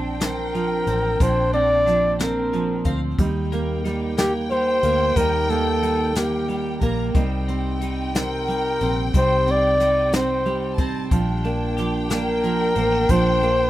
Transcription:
0.00 0.83 A#1 loud
0.00 0.53 F3 medium
0.00 0.19 C4 medium
0.00 1.20 D4 medium
0.00 1.85 D4 medium
0.00 2.82 G5 medium
0.20 0.87 C4 medium
0.20 1.24 A#4 medium
0.20 snare loud
0.20 closed hi-hat medium
0.55 1.20 F3 medium
0.55 closed hi-hat soft
0.87 1.18 A1 medium
0.87 1.52 C4 medium
0.87 closed hi-hat medium
1.20 2.82 A#1 loud
1.20 3.19 A#2 medium
1.20 1.85 F3 medium
1.20 3.20 D4 medium
1.20 1.53 C5 loud
1.20 kick loud
1.20 closed hi-hat medium
1.53 2.19 C4 medium
1.53 2.16 D5 loud
1.53 closed hi-hat soft
1.86 2.52 F3 medium
1.86 3.25 D4 medium
1.86 snare soft
1.86 closed hi-hat medium
2.19 2.85 C4 medium
2.19 2.92 A#4 medium
2.19 snare loud
2.19 closed hi-hat loud
2.53 3.19 F3 medium
2.53 closed hi-hat medium
2.85 3.17 D2 medium
2.85 3.26 C4 medium
2.85 3.00 F5 medium
2.85 kick medium
2.85 closed hi-hat medium
3.19 4.79 D#2 loud
3.19 3.85 G3 medium
3.19 5.17 D#4 medium
3.19 6.77 G5 loud
3.19 kick loud
3.19 closed hi-hat medium
3.52 4.16 A#3 medium
3.52 closed hi-hat medium
3.85 4.51 G3 medium
3.85 5.81 D#4 medium
3.85 snare soft
3.85 closed hi-hat medium
4.18 4.82 A#3 medium
4.18 4.33 G4 medium
4.18 snare loud
4.18 closed hi-hat loud
4.51 5.16 G3 medium
4.51 5.19 C5 loud
4.51 closed hi-hat soft
4.83 5.14 D2 medium
4.83 5.49 A#3 medium
4.83 closed hi-hat medium
5.16 6.77 D#2 loud
5.16 7.14 D#3 medium
5.16 5.82 G3 medium
5.16 7.15 D#4 medium
5.16 5.51 A#4 loud
5.16 kick loud
5.16 closed hi-hat medium
5.50 6.14 A#3 medium
5.50 6.19 A4 loud
5.50 closed hi-hat soft
5.82 6.48 G3 medium
5.82 7.81 D#4 medium
5.82 closed hi-hat medium
6.15 6.81 A#3 medium
6.15 6.91 G4 medium
6.15 snare loud
6.15 closed hi-hat loud
6.48 7.15 G3 medium
6.48 closed hi-hat soft
6.81 7.13 A#1 medium
6.81 7.22 A#3 medium
6.81 7.15 A#5 medium
6.81 kick medium
6.81 closed hi-hat medium
7.13 8.77 C2 loud
7.13 9.13 C3 medium
7.13 7.81 G3 medium
7.13 9.14 D#4 medium
7.13 10.73 G5 loud
7.13 kick loud
7.13 closed hi-hat medium
7.48 8.14 C4 medium
7.48 closed hi-hat soft
7.81 8.48 G3 medium
7.81 9.79 D#4 medium
7.81 closed hi-hat medium
8.15 8.81 C4 medium
8.15 9.11 A#4 medium
8.15 snare loud
8.15 closed hi-hat medium
8.48 9.15 G3 medium
8.48 closed hi-hat medium
8.81 9.12 A#1 medium
8.81 9.47 C4 medium
8.81 closed hi-hat medium
9.14 10.78 C2 medium
9.14 11.11 C3 medium
9.14 9.80 G3 medium
9.14 11.11 D#4 medium
9.14 9.52 C5 loud
9.14 kick loud
9.14 closed hi-hat medium
9.47 10.12 C4 medium
9.47 10.15 D5 loud
9.47 closed hi-hat soft
9.80 10.45 G3 medium
9.80 11.18 D#4 medium
9.80 snare soft
9.80 closed hi-hat medium
10.13 10.78 C4 medium
10.13 10.84 C5 medium
10.13 snare loud
10.13 closed hi-hat medium
10.46 11.11 G3 medium
10.46 closed hi-hat soft
10.78 11.09 A1 medium
10.78 11.18 C4 medium
10.78 11.11 A5 medium
10.78 kick medium
10.78 closed hi-hat medium
11.11 12.72 A#1 loud
11.11 11.78 F3 medium
11.11 13.10 D4 medium
11.11 13.70 G5 loud
11.11 kick medium
11.11 closed hi-hat medium
11.44 12.11 A#3 medium
11.44 12.10 D4 medium
11.44 closed hi-hat soft
11.77 12.43 F3 medium
11.77 13.70 G4 medium
11.77 snare soft
11.77 closed hi-hat medium
12.10 12.76 A#3 medium
12.10 12.75 D4 medium
12.10 13.12 A#4 loud
12.10 snare loud
12.10 closed hi-hat loud
12.43 13.09 F3 medium
12.43 13.70 A#3 medium
12.43 closed hi-hat soft
12.76 13.07 A1 medium
12.76 13.42 A#3 medium
12.76 12.92 C4 medium
12.76 closed hi-hat medium
12.92 13.40 D4 medium
13.09 13.70 A#1 loud
13.09 13.70 F3 medium
13.09 13.70 D4 medium
13.09 13.70 C5 loud
13.09 kick loud
13.09 closed hi-hat medium
13.41 13.70 A#3 medium
13.41 13.70 D4 medium
13.41 closed hi-hat soft

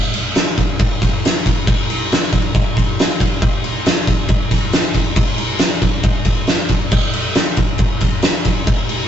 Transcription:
0.14 ride medium
0.35 snare loud
0.35 ride loud
0.57 kick medium
0.57 ride medium
0.79 kick loud
0.79 ride loud
1.02 kick medium
1.02 ride medium
1.25 snare loud
1.25 ride loud
1.46 kick medium
1.46 ride medium
1.67 kick loud
1.67 ride loud
1.90 ride medium
2.12 snare loud
2.12 ride loud
2.32 kick medium
2.32 ride medium
2.55 kick loud
2.55 ride loud
2.77 kick medium
2.77 ride medium
2.99 snare loud
2.99 ride loud
3.20 kick medium
3.20 ride medium
3.42 kick loud
3.42 ride loud
3.64 ride medium
3.86 snare loud
3.86 ride loud
4.07 kick medium
4.07 ride medium
4.28 kick loud
4.28 ride loud
4.51 kick medium
4.51 ride medium
4.73 snare loud
4.73 ride loud
4.95 kick medium
4.95 ride medium
5.16 kick loud
5.16 ride loud
5.38 ride medium
5.59 snare loud
5.59 ride loud
5.82 kick medium
5.82 ride medium
6.03 kick loud
6.03 ride loud
6.25 kick medium
6.25 ride medium
6.47 snare loud
6.47 ride medium
6.69 kick medium
6.69 ride medium
6.91 kick loud
6.91 crash loud
7.13 ride medium
7.35 snare loud
7.35 ride loud
7.57 kick medium
7.57 ride medium
7.78 kick loud
7.78 ride loud
8.01 kick medium
8.01 ride medium
8.22 snare loud
8.22 ride loud
8.45 kick medium
8.45 ride medium
8.67 kick loud
8.67 ride loud
8.89 ride medium

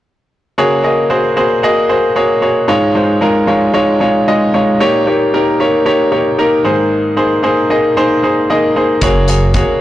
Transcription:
0.58 1.33 C#3 medium
0.58 0.82 A#3 medium
0.58 0.82 F#4 medium
0.58 0.82 G#4 medium
0.58 0.83 C#5 medium
0.84 1.08 A#3 medium
0.84 1.08 F#4 medium
0.84 1.08 G#4 medium
0.84 1.09 D#5 medium
1.10 1.35 A#3 medium
1.10 1.35 F#4 medium
1.10 1.35 G#4 medium
1.10 1.35 C5 medium
1.36 1.61 A#3 medium
1.36 1.61 F#4 medium
1.36 1.61 G#4 medium
1.36 1.61 C5 medium
1.63 1.87 A#3 medium
1.63 1.88 F#4 medium
1.63 1.88 G#4 medium
1.63 1.88 D#5 medium
1.89 2.14 A#3 medium
1.89 2.14 F#4 medium
1.89 2.14 G#4 medium
1.89 2.14 C5 medium
2.16 2.40 A#3 medium
2.16 2.40 F#4 medium
2.16 2.40 G#4 medium
2.16 2.40 C#5 medium
2.42 2.67 A#3 medium
2.42 2.66 F#4 medium
2.42 2.66 G#4 medium
2.42 2.67 C#5 medium
2.68 3.44 G#2 medium
2.68 2.93 G#3 medium
2.68 2.93 D#4 medium
2.68 2.93 F4 medium
2.68 2.93 C#5 loud
2.95 3.19 G#3 medium
2.95 3.19 D#4 medium
2.95 3.20 F4 medium
2.95 3.20 C5 medium
3.21 3.46 G#3 medium
3.21 3.46 D#4 medium
3.21 3.46 F4 medium
3.21 3.46 A#4 medium
3.47 3.72 G#3 medium
3.47 3.72 D#4 medium
3.47 3.72 F4 medium
3.47 3.72 C#5 medium
3.73 3.98 G#3 medium
3.73 3.98 D#4 medium
3.73 3.99 F4 medium
3.73 3.98 C#5 medium
4.00 4.25 G#3 medium
4.00 4.25 D#4 medium
4.00 4.25 F4 medium
4.00 4.25 C#5 medium
4.28 4.52 G#3 medium
4.28 4.52 D#4 medium
4.28 4.52 F4 medium
4.28 4.52 D#5 medium
4.54 4.78 G#3 medium
4.54 4.78 D#4 medium
4.54 4.78 F4 medium
4.54 4.78 C#5 medium
4.80 5.56 A#2 medium
4.80 5.04 A#3 medium
4.80 5.04 D#4 medium
4.80 5.05 G4 medium
4.80 5.05 C#5 loud
5.07 5.31 A#3 medium
5.07 5.31 D#4 medium
5.07 5.31 G4 medium
5.07 5.31 C#5 medium
5.34 5.58 A#3 medium
5.34 5.57 D#4 medium
5.34 5.58 G4 medium
5.34 5.58 A#4 medium
5.60 5.84 A#3 medium
5.60 5.84 D#4 medium
5.60 5.84 G4 medium
5.60 5.84 C#5 medium
5.85 6.10 A#3 medium
5.85 6.10 D#4 medium
5.85 6.10 G4 medium
5.85 6.10 C#5 medium
6.12 6.36 A#3 medium
6.12 6.36 D#4 medium
6.12 6.36 G4 medium
6.12 6.36 C#5 medium
6.38 6.63 A#3 medium
6.38 6.63 D#4 medium
6.38 6.63 G4 medium
6.38 6.63 A#4 medium
6.64 7.40 G#2 medium
6.64 7.40 D#3 medium
6.64 7.13 A#3 medium
6.64 7.13 D#4 medium
6.64 7.13 G#4 medium
6.64 7.13 C5 medium
7.16 7.41 A#3 medium
7.16 7.41 D#4 medium
7.16 7.41 G#4 medium
7.16 7.42 C5 medium
7.43 7.68 A#3 medium
7.43 7.68 D#4 medium
7.43 7.68 G#4 medium
7.43 7.68 C5 medium
7.70 7.94 A#3 medium
7.70 7.95 D#4 medium
7.70 7.95 G#4 medium
7.70 7.94 D#5 medium
7.97 8.21 A#3 medium
7.97 8.21 D#4 medium
7.97 8.21 G#4 medium
7.97 8.21 C5 medium
8.23 8.47 A#3 medium
8.23 8.47 D#4 medium
8.23 8.47 G#4 medium
8.23 8.48 C5 medium
8.50 8.74 A#3 medium
8.50 8.74 D#4 medium
8.50 8.74 G#4 medium
8.50 8.74 D#5 medium
8.76 9.00 A#3 medium
8.76 9.00 D#4 medium
8.76 9.00 G#4 medium
8.76 9.00 C5 medium
9.01 9.65 F#1 loud
9.01 9.78 C#3 medium
9.01 9.27 A#3 medium
9.01 9.27 F#4 medium
9.01 9.27 G#4 medium
9.01 9.27 C#5 loud
9.01 kick medium
9.01 closed hi-hat medium
9.28 9.53 A#3 medium
9.28 9.53 F#4 medium
9.28 9.53 G#4 medium
9.28 9.53 C#5 medium
9.28 closed hi-hat medium
9.54 9.79 A#3 medium
9.54 9.79 F#4 medium
9.54 9.79 G#4 medium
9.54 9.79 C#5 medium
9.54 kick medium
9.54 closed hi-hat medium

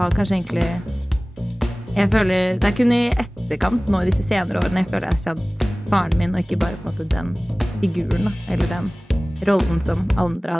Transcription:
0.00 0.09 G#1 medium
0.00 closed hi-hat soft
0.11 0.30 A#1 medium
0.11 kick loud
0.11 closed hi-hat medium
0.36 open hi-hat medium
0.50 0.60 A#2 medium
0.50 closed hi-hat soft
0.61 0.79 A#1 medium
0.61 kick loud
0.61 snare loud
0.61 clap medium
0.61 closed hi-hat medium
0.86 1.15 C#2 medium
0.86 open hi-hat medium
1.01 closed hi-hat soft
1.12 kick medium
1.12 closed hi-hat medium
1.36 1.55 A#1 medium
1.36 open hi-hat medium
1.50 closed hi-hat soft
1.62 1.72 A#2 medium
1.62 kick loud
1.62 snare medium
1.62 clap medium
1.62 closed hi-hat medium
1.87 1.97 A#1 medium
1.87 open hi-hat medium
2.01 2.09 G#1 medium
2.01 closed hi-hat soft
2.12 2.30 A#1 medium
2.12 kick loud
2.12 closed hi-hat soft
2.37 open hi-hat medium
2.51 2.59 A#2 medium
2.51 closed hi-hat soft
2.61 2.79 A#1 medium
2.61 kick loud
2.61 snare loud
2.61 clap medium
2.61 closed hi-hat medium
2.86 3.14 A#1 medium
2.86 open hi-hat medium
3.02 closed hi-hat soft
3.12 kick loud
3.12 closed hi-hat medium
3.37 3.55 A#1 medium
3.37 open hi-hat medium
3.51 closed hi-hat soft
3.62 kick loud
3.62 snare loud
3.62 clap medium
3.62 closed hi-hat medium
3.77 3.84 C#2 medium
3.87 3.97 F1 medium
3.87 open hi-hat medium
4.01 4.09 G1 medium
4.01 closed hi-hat soft
4.12 4.30 G#1 medium
4.12 kick loud
4.12 closed hi-hat medium
4.37 open hi-hat medium
4.51 4.59 G#2 medium
4.51 closed hi-hat soft
4.62 4.80 G#1 medium
4.62 kick loud
4.62 snare medium
4.62 clap medium
4.62 closed hi-hat medium
4.86 5.15 A#1 medium
4.86 open hi-hat medium
5.01 closed hi-hat soft
5.12 kick loud
5.12 closed hi-hat medium
5.36 5.55 G#1 medium
5.36 open hi-hat medium
5.50 closed hi-hat soft
5.61 5.72 G#2 medium
5.61 kick loud
5.61 snare loud
5.61 clap medium
5.61 closed hi-hat medium
5.87 5.97 G#1 medium
5.87 open hi-hat medium
6.00 6.08 G1 medium
6.00 closed hi-hat soft
6.11 6.30 G#1 medium
6.11 kick loud
6.11 closed hi-hat medium
6.37 open hi-hat medium
6.50 6.58 G#2 medium
6.50 closed hi-hat soft
6.61 6.79 G#1 medium
6.61 kick medium
6.61 snare medium
6.61 clap medium
6.61 closed hi-hat medium
6.85 7.04 G#1 medium
6.85 open hi-hat medium
7.01 closed hi-hat soft
7.11 kick loud
7.11 closed hi-hat medium
7.24 7.32 G#1 medium
7.35 7.46 A#1 medium
7.35 open hi-hat medium
7.49 7.58 G#1 medium
7.49 closed hi-hat soft
7.61 kick loud
7.61 snare loud
7.61 clap medium
7.61 closed hi-hat medium
7.74 7.82 G#2 medium
7.86 open hi-hat medium
7.99 8.07 G#1 medium
7.99 closed hi-hat soft
8.11 8.29 A#1 loud
8.11 kick loud
8.11 crash loud
8.36 open hi-hat medium
8.50 8.58 A#1 loud
8.50 closed hi-hat soft
8.60 8.79 G#1 medium
8.60 kick loud
8.60 snare loud
8.60 clap medium
8.60 closed hi-hat medium
8.87 open hi-hat medium
9.00 closed hi-hat soft
9.10 9.29 D#2 loud
9.10 kick loud
9.10 closed hi-hat medium
9.36 open hi-hat medium
9.49 closed hi-hat soft
9.60 9.78 C#2 loud
9.60 kick loud
9.60 snare loud
9.60 clap medium
9.60 closed hi-hat medium
9.85 10.04 G#1 loud
9.85 open hi-hat medium
9.99 closed hi-hat soft
10.10 10.28 A#1 loud
10.10 kick loud
10.10 closed hi-hat medium

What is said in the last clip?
har kanskje egentlig Jeg føler Det er kun i etterkant, nå i disse senere årene, jeg føler jeg har kjent faren min, og ikke bare på en måte den figuren, eller den rollen som andre